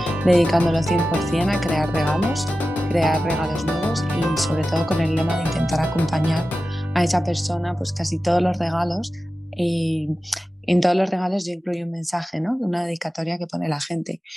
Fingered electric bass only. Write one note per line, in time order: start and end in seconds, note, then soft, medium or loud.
0.06 0.41 G1 medium
0.45 0.57 G1 medium
0.61 1.06 G1 medium
1.14 1.37 D2 loud
1.40 1.65 B1 medium
1.69 1.92 A1 medium
1.95 2.19 G1 medium
2.22 2.68 G1 medium
2.76 3.21 G1 medium
3.30 3.75 D2 medium
3.83 4.21 G1 loud
4.21 4.33 D2 medium
4.37 4.82 G1 medium
4.90 5.36 G1 medium
5.44 5.89 B1 medium
5.97 6.37 G1 medium
6.37 6.48 B1 medium
6.52 10.75 G1 medium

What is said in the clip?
dedicándolo 100% a crear regalos, crear regalos nuevos y sobre todo con el lema de intentar acompañar a esa persona, pues casi todos los regalos. Y en todos los regalos yo incluyo un mensaje, ¿no? Una dedicatoria que pone la gente